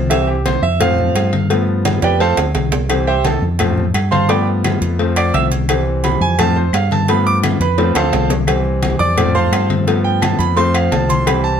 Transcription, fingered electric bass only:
0, 0, Header, 1, 2, 480
1, 0, Start_track
1, 0, Tempo, 348837
1, 143, Time_signature, 4, 2, 24, 8
1, 15953, End_track
2, 0, Start_track
2, 0, Title_t, "Fingered electric bass"
2, 0, Program_c, 0, 33
2, 0, Note_on_c, 0, 36, 92
2, 782, Note_off_c, 0, 36, 0
2, 857, Note_on_c, 0, 41, 98
2, 1531, Note_off_c, 0, 41, 0
2, 1580, Note_on_c, 0, 43, 92
2, 2705, Note_off_c, 0, 43, 0
2, 2779, Note_on_c, 0, 41, 101
2, 3230, Note_off_c, 0, 41, 0
2, 3263, Note_on_c, 0, 38, 74
2, 3489, Note_off_c, 0, 38, 0
2, 3505, Note_on_c, 0, 36, 86
2, 4629, Note_off_c, 0, 36, 0
2, 4703, Note_on_c, 0, 41, 96
2, 5376, Note_off_c, 0, 41, 0
2, 5419, Note_on_c, 0, 43, 92
2, 6546, Note_off_c, 0, 43, 0
2, 6623, Note_on_c, 0, 41, 94
2, 7296, Note_off_c, 0, 41, 0
2, 7347, Note_on_c, 0, 36, 94
2, 8470, Note_off_c, 0, 36, 0
2, 8540, Note_on_c, 0, 41, 107
2, 9215, Note_off_c, 0, 41, 0
2, 9259, Note_on_c, 0, 43, 94
2, 10385, Note_off_c, 0, 43, 0
2, 10458, Note_on_c, 0, 41, 99
2, 10910, Note_off_c, 0, 41, 0
2, 10944, Note_on_c, 0, 38, 73
2, 11170, Note_off_c, 0, 38, 0
2, 11182, Note_on_c, 0, 36, 93
2, 12306, Note_off_c, 0, 36, 0
2, 12376, Note_on_c, 0, 41, 98
2, 13052, Note_off_c, 0, 41, 0
2, 13090, Note_on_c, 0, 43, 94
2, 14220, Note_off_c, 0, 43, 0
2, 14295, Note_on_c, 0, 41, 100
2, 14970, Note_off_c, 0, 41, 0
2, 15023, Note_on_c, 0, 36, 87
2, 15953, Note_off_c, 0, 36, 0
2, 15953, End_track
0, 0, End_of_file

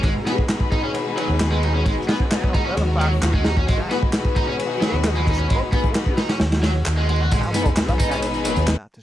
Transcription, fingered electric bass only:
0, 0, Header, 1, 2, 480
1, 0, Start_track
1, 0, Tempo, 454545
1, 45, Time_signature, 4, 2, 24, 8
1, 9278, End_track
2, 0, Start_track
2, 0, Title_t, "Fingered electric bass"
2, 0, Program_c, 0, 33
2, 37, Note_on_c, 0, 32, 99
2, 129, Note_off_c, 0, 32, 0
2, 1364, Note_on_c, 0, 39, 85
2, 1910, Note_off_c, 0, 39, 0
2, 1962, Note_on_c, 0, 32, 99
2, 2051, Note_off_c, 0, 32, 0
2, 2926, Note_on_c, 0, 39, 79
2, 3352, Note_off_c, 0, 39, 0
2, 3401, Note_on_c, 0, 39, 97
2, 3830, Note_off_c, 0, 39, 0
2, 3894, Note_on_c, 0, 32, 101
2, 3977, Note_off_c, 0, 32, 0
2, 5210, Note_on_c, 0, 39, 85
2, 5753, Note_off_c, 0, 39, 0
2, 5814, Note_on_c, 0, 32, 101
2, 5898, Note_off_c, 0, 32, 0
2, 6764, Note_on_c, 0, 39, 83
2, 7191, Note_off_c, 0, 39, 0
2, 7247, Note_on_c, 0, 39, 98
2, 7673, Note_off_c, 0, 39, 0
2, 7728, Note_on_c, 0, 32, 102
2, 7815, Note_off_c, 0, 32, 0
2, 9046, Note_on_c, 0, 39, 87
2, 9278, Note_off_c, 0, 39, 0
2, 9278, End_track
0, 0, End_of_file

